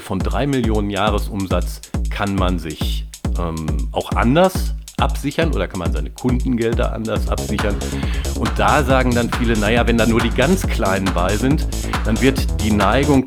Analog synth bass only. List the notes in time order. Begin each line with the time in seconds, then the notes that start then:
7.27 C#2
7.38 C#2
7.49 C#2
7.70 C#2
7.81 C#2
7.92 C#2
8.14 C#2
8.25 C#2
8.36 C#2
8.57 C#2
8.68 C#2
8.79 C#2
9.01 F#1
9.12 F#1
9.22 F#1
9.44 F#1
9.55 F#1
9.66 F#1
9.88 F#1
9.99 F#1
10.09 F#1
10.31 F#1
10.42 F#1
10.53 F#1
10.75 A1
10.86 A1
10.96 A1
11.18 A1
11.29 A1
11.40 A1
11.62 A1
11.73 A1
11.83 A1
12.05 A1
12.16 A1
12.27 A1
12.49 E2
12.60 E2
12.70 E2
12.92 E2
13.03 E2
13.14 E2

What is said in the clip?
von drei Millionen Jahresumsatz kann man sich ähm, auch anders absichern oder kann man seine Kundengelder anders absichern. Und da sagen dann viele, naja, wenn da nur die ganz Kleinen bei sind, dann wird die Neigung